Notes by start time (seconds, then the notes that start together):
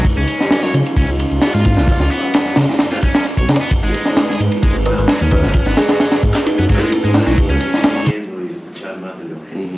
Already playing: D#4
0.04 C#2 C#4 F4, kick, closed hi-hat, ride
0.17 C#2 C#4
0.28 closed hi-hat, ride
0.40 snare, closed hi-hat
0.51 snare, closed hi-hat, ride
0.63 C#5, snare
0.74 C#3, closed hi-hat, ride
0.86 closed hi-hat, ride
0.96 C#2 C#4, kick, closed hi-hat, ride
1.08 C#2, closed hi-hat
1.19 closed hi-hat, ride
1.31 C#2, closed hi-hat
1.41 B3, snare, closed hi-hat, ride
1.54 G#2 F4
1.65 kick, closed hi-hat, ride
1.77 B1, snare, closed hi-hat
1.88 C#2, kick, closed hi-hat, ride
2.00 C#2 F4, snare
2.11 B3, closed hi-hat, ride
2.23 closed hi-hat
2.34 snare, closed hi-hat, ride
2.45 snare
2.56 C#3, snare, closed hi-hat, ride
2.69 snare, closed hi-hat
2.79 snare, closed hi-hat, ride
2.92 F4, snare, closed hi-hat
3.02 C#4, kick, closed hi-hat, ride
3.15 C#4, snare, closed hi-hat, ride
3.25 snare, closed hi-hat
3.37 B1 C#5, kick, closed hi-hat, ride
3.48 C#3, snare, closed hi-hat, ride
3.59 B3, snare, closed hi-hat
3.71 G#1 G#3 B4, kick, closed hi-hat, ride
3.83 G#1 G#3
3.94 closed hi-hat, ride
4.06 snare, closed hi-hat
4.17 snare, closed hi-hat, ride
4.29 G#4, snare
4.40 G#2, closed hi-hat, ride
4.52 closed hi-hat, ride
4.63 G#1 G#3, kick, closed hi-hat, ride
4.75 G#1, closed hi-hat
4.85 B4, closed hi-hat, ride
4.98 G#1 B4, closed hi-hat
5.08 F#3, snare, closed hi-hat, ride
5.21 D#2 C#4
5.31 B4, kick, closed hi-hat, ride
5.43 F#1, snare, closed hi-hat
5.54 G#1 C#4, kick, closed hi-hat, ride
5.66 G#1 B3, snare
5.77 F#3 G#4, snare, closed hi-hat, ride
5.89 G#4, snare, closed hi-hat, ride
6.00 snare, closed hi-hat, ride
6.12 snare, ride
6.23 G#2, kick, closed hi-hat, ride
6.35 snare, closed hi-hat
6.46 D#4, closed hi-hat, ride
6.58 F#2 B3, closed hi-hat, ride
6.69 G#2 F#3, kick, closed hi-hat, ride
6.81 G#3, closed hi-hat
6.92 closed hi-hat, ride
7.04 G#2 G#3, closed hi-hat
7.14 snare, closed hi-hat, ride
7.26 B1 F#3, snare, closed hi-hat
7.38 C#2 D#4 F4, kick, closed hi-hat, ride
7.50 C#2 C#4
7.61 closed hi-hat, ride
7.72 snare, closed hi-hat
7.84 snare, closed hi-hat, ride
7.95 C#5, snare
8.06 C#3, closed hi-hat, ride